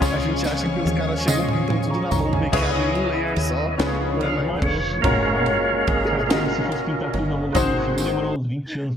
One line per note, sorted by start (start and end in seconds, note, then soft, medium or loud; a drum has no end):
0.00 0.81 C#2 loud
0.00 1.23 C#3 medium
0.00 2.09 F3 medium
0.00 2.10 G#3 soft
0.00 0.92 C#4 medium
0.00 2.10 C#4 soft
0.00 0.92 F4 medium
0.00 0.92 G#4 medium
0.00 2.50 C#5 medium
0.00 0.93 C#5 loud
0.00 2.51 F5 medium
0.00 2.50 G#5 medium
0.00 2.51 C#6 medium
0.00 kick loud
0.00 snare medium
0.00 crash medium
0.00 tambourine medium
0.44 snare medium
0.44 tambourine medium
0.66 high tom medium
0.85 2.07 D#2 medium
0.85 high tom medium
1.26 2.18 C#4 medium
1.26 2.18 F4 medium
1.26 2.18 G#4 medium
1.26 2.18 D#5 medium
1.26 mid tom medium
1.26 tambourine medium
1.49 mid tom medium
1.70 mid tom medium
1.90 2.10 A#5 soft
1.90 2.10 C#6 medium
2.10 2.50 C2 medium
2.10 2.49 F3 soft
2.10 2.49 G#3 soft
2.10 2.49 C#4 medium
2.10 2.31 A#5 medium
2.10 floor tom medium
2.10 tambourine soft
2.33 2.72 F5 medium
2.33 2.72 G#5 medium
2.33 floor tom medium
2.52 3.33 C#2 medium
2.52 3.74 C#3 medium
2.52 3.75 B3 soft
2.52 3.43 C#4 medium
2.52 3.43 E4 medium
2.52 3.74 E4 medium
2.52 3.44 G#4 medium
2.52 3.44 B4 medium
2.52 3.44 C#5 loud
2.52 3.75 D#5 medium
2.52 kick loud
2.52 crash loud
2.95 ride soft
3.36 3.75 D#2 medium
3.36 ride medium
3.78 4.63 C#2 medium
3.78 5.00 C#3 medium
3.78 4.34 F3 medium
3.78 4.35 B3 soft
3.78 4.69 C#4 medium
3.78 4.35 D#4 medium
3.78 4.69 F4 medium
3.78 4.69 G#4 medium
3.78 4.70 B4 medium
3.78 4.69 C#5 medium
3.78 snare loud
3.78 ride medium
4.21 4.41 F5 loud
4.21 ride soft
4.62 5.00 F1 loud
4.62 5.01 C#5 medium
4.62 kick medium
4.62 ride soft
5.01 5.83 F#1 loud
5.01 6.24 G#3 medium
5.01 6.24 A#3 soft
5.01 6.25 C#4 medium
5.01 5.94 C#4 medium
5.01 5.94 F4 medium
5.01 5.95 F#4 medium
5.01 6.24 A#4 medium
5.01 5.95 A#4 medium
5.01 5.89 C#5 medium
5.01 5.95 C#5 medium
5.01 6.24 F5 medium
5.01 kick loud
5.01 ride medium
5.46 ride soft
5.87 7.09 G#1 medium
5.87 6.30 G#4 medium
5.87 kick medium
5.87 ride medium
6.26 6.65 G#3 soft
6.26 6.66 A#3 soft
6.26 7.49 C#4 medium
6.26 7.20 C#4 medium
6.26 7.20 F4 medium
6.26 7.20 F#4 medium
6.26 7.18 A#4 medium
6.26 6.66 F5 medium
6.30 7.20 A#4 medium
6.30 7.21 D#5 medium
6.30 snare loud
6.30 ride medium
6.72 ride soft
7.14 7.52 G1 loud
7.14 ride soft
7.52 8.34 G#1 loud
7.52 8.36 G#2 medium
7.52 8.09 A#3 medium
7.52 8.09 C4 medium
7.52 8.36 C4 medium
7.52 8.36 D#4 medium
7.52 8.09 F#4 medium
7.52 8.36 F#4 medium
7.52 8.36 G#4 medium
7.52 8.36 C5 loud
7.52 kick loud
7.52 ride medium
7.52 tambourine medium
7.98 ride soft
7.98 tambourine medium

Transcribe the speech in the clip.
A gente acha que os caras chegam, pintam tudo na mão, bakeado em um layer só. É, mas não. Mas, não. Cara, foi- se fosse pintar tudo na mão daquele filme, ia demorar uns 20 anos